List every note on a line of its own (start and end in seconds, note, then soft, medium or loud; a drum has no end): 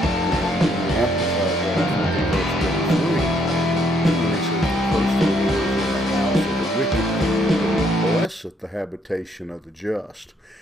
0.02 0.30 F1 loud
0.02 0.30 F2 loud
0.02 0.31 C3 loud
0.02 0.30 F3 loud
0.02 0.30 A3 loud
0.02 0.31 C4 loud
0.02 0.31 F4 loud
0.02 0.43 A5 loud
0.02 kick loud
0.02 open hi-hat medium
0.31 0.85 F1 loud
0.31 0.59 F2 medium
0.31 0.59 C3 medium
0.31 0.59 F3 medium
0.31 0.59 A3 medium
0.31 0.60 C4 medium
0.31 0.60 F4 loud
0.31 kick medium
0.31 snare soft
0.31 open hi-hat medium
0.46 0.89 F5 loud
0.60 0.87 F2 medium
0.60 0.88 C3 medium
0.60 0.87 F3 medium
0.60 0.88 A3 medium
0.60 0.89 C4 medium
0.60 0.89 F4 medium
0.60 snare loud
0.60 open hi-hat medium
0.88 1.71 F1 medium
0.88 1.16 F2 medium
0.88 1.17 C3 loud
0.88 1.16 F3 medium
0.88 1.17 A3 medium
0.88 1.18 C4 medium
0.88 1.18 F4 medium
0.88 1.57 D5 loud
0.88 kick medium
0.88 open hi-hat medium
1.17 1.45 F2 medium
1.17 1.46 C3 medium
1.17 1.45 F3 medium
1.17 1.46 A3 medium
1.17 1.47 C4 loud
1.17 1.47 F4 loud
1.17 open hi-hat medium
1.46 1.75 F2 medium
1.46 1.75 C3 medium
1.46 1.73 F3 medium
1.46 1.74 A3 medium
1.46 1.75 C4 medium
1.46 1.76 F4 medium
1.46 open hi-hat medium
1.62 1.76 E5 medium
1.75 2.01 G1 medium
1.75 2.03 F2 medium
1.75 2.03 C3 loud
1.75 2.02 F3 medium
1.75 2.02 A3 medium
1.75 2.03 C4 medium
1.75 2.03 F4 medium
1.75 2.05 F5 medium
1.75 snare medium
1.90 high tom medium
2.03 2.30 F1 medium
2.03 2.31 F2 medium
2.03 2.31 C3 medium
2.03 2.30 F3 medium
2.03 2.31 A3 medium
2.03 2.31 C4 medium
2.03 2.31 F4 medium
2.03 2.34 C5 medium
2.03 mid tom medium
2.18 floor tom medium
2.31 2.59 E1 loud
2.31 2.60 E2 medium
2.31 2.61 B2 loud
2.31 2.60 E3 medium
2.31 2.60 G3 loud
2.31 2.60 B3 loud
2.31 2.61 E4 loud
2.31 2.63 B4 loud
2.31 kick loud
2.31 crash loud
2.60 3.15 G1 loud
2.60 2.89 E2 medium
2.60 2.90 B2 medium
2.60 2.88 E3 medium
2.60 2.89 G3 medium
2.60 2.89 B3 medium
2.60 2.90 E4 medium
2.60 3.15 G4 medium
2.60 kick medium
2.60 open hi-hat medium
2.89 3.18 E2 medium
2.89 3.18 B2 medium
2.89 3.18 E3 medium
2.89 3.18 G3 medium
2.89 3.18 B3 medium
2.89 3.19 E4 medium
2.89 snare loud
2.89 open hi-hat medium
3.18 4.30 E1 loud
3.18 3.47 E2 medium
3.18 3.48 B2 medium
3.18 3.46 E3 medium
3.18 3.46 G3 medium
3.18 3.47 B3 medium
3.18 3.48 E4 medium
3.18 4.01 E5 loud
3.18 kick medium
3.18 open hi-hat medium
3.47 3.76 E2 medium
3.47 3.76 B2 medium
3.47 3.75 E3 loud
3.47 3.74 G3 loud
3.47 3.75 B3 loud
3.47 3.76 E4 loud
3.47 open hi-hat medium
3.75 4.04 E2 medium
3.75 4.06 B2 medium
3.75 4.04 E3 medium
3.75 4.04 G3 medium
3.75 4.05 B3 medium
3.75 4.06 E4 medium
3.75 open hi-hat medium
4.05 4.33 E2 medium
4.05 4.34 B2 medium
4.05 4.33 E3 medium
4.05 4.33 G3 medium
4.05 4.34 B3 medium
4.05 4.35 E4 medium
4.05 4.32 E5 medium
4.05 snare loud
4.05 open hi-hat medium
4.33 4.61 E2 medium
4.33 4.61 B2 medium
4.33 4.62 E3 medium
4.33 4.61 G3 medium
4.33 4.61 B3 medium
4.33 4.64 E4 loud
4.33 4.61 F#5 medium
4.33 open hi-hat medium
4.62 4.89 C2 loud
4.62 4.89 C3 medium
4.62 4.91 E3 medium
4.62 4.90 G3 loud
4.62 4.92 C4 loud
4.62 4.92 E4 loud
4.62 5.07 G5 loud
4.62 kick loud
4.62 open hi-hat medium
4.91 5.45 C2 loud
4.91 5.18 C3 medium
4.91 5.19 E3 medium
4.91 5.19 G3 medium
4.91 5.20 C4 medium
4.91 5.21 E4 loud
4.91 kick medium
4.91 snare soft
4.91 open hi-hat medium
5.07 5.50 E5 loud
5.19 5.47 C3 medium
5.19 5.48 E3 medium
5.19 5.48 G3 medium
5.19 5.49 C4 medium
5.19 5.50 E4 medium
5.19 snare loud
5.19 open hi-hat medium
5.48 6.59 C2 medium
5.48 5.76 C3 medium
5.48 5.77 E3 medium
5.48 5.77 G3 medium
5.48 5.77 C4 medium
5.48 5.79 E4 medium
5.48 6.23 C5 loud
5.48 kick medium
5.48 open hi-hat medium
5.77 6.04 C3 medium
5.77 6.05 E3 loud
5.77 6.05 G3 loud
5.77 6.05 C4 loud
5.77 6.06 E4 loud
5.77 open hi-hat medium
6.05 6.33 C3 medium
6.05 6.34 E3 medium
6.05 6.34 G3 medium
6.05 6.34 C4 medium
6.05 6.36 E4 medium
6.05 open hi-hat medium
6.21 6.35 D5 medium
6.34 6.61 C3 medium
6.34 6.63 E3 medium
6.34 6.62 G3 medium
6.34 6.63 C4 loud
6.34 6.64 E4 medium
6.34 6.61 C5 medium
6.34 snare loud
6.34 open hi-hat medium
6.62 6.90 C3 medium
6.62 6.91 E3 medium
6.62 6.90 G3 medium
6.62 6.90 C4 medium
6.62 6.93 E4 loud
6.62 6.93 D5 medium
6.62 open hi-hat medium
6.91 7.18 A1 loud
6.91 7.19 A2 medium
6.91 7.20 E3 medium
6.91 7.20 A3 medium
6.91 7.21 C4 loud
6.91 7.22 E4 medium
6.91 7.21 C5 medium
6.91 kick loud
6.91 open hi-hat medium
7.20 7.74 C2 medium
7.20 7.47 A2 medium
7.20 7.48 E3 medium
7.20 7.48 A3 medium
7.20 7.48 C4 medium
7.20 7.50 E4 medium
7.20 7.80 A4 medium
7.20 kick medium
7.20 snare soft
7.20 open hi-hat medium
7.48 7.75 A2 medium
7.48 7.77 E3 medium
7.48 7.76 A3 medium
7.48 7.78 C4 medium
7.48 7.78 E4 medium
7.48 snare loud
7.48 open hi-hat medium
7.77 8.25 A1 medium
7.77 8.05 A2 medium
7.77 8.06 E3 medium
7.77 8.06 A3 medium
7.77 8.06 C4 medium
7.77 8.08 E4 medium
7.77 8.25 F#5 loud
7.77 kick medium
7.77 open hi-hat medium
8.06 8.25 A2 medium
8.06 8.25 E3 loud
8.06 8.25 A3 loud
8.06 8.25 C4 loud
8.06 8.25 E4 loud
8.06 open hi-hat medium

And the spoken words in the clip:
and he amplifies that I think in verse thirty three when he says, The curse of the Lord is in the house of the wicked, but he blesseth the habitation of the just.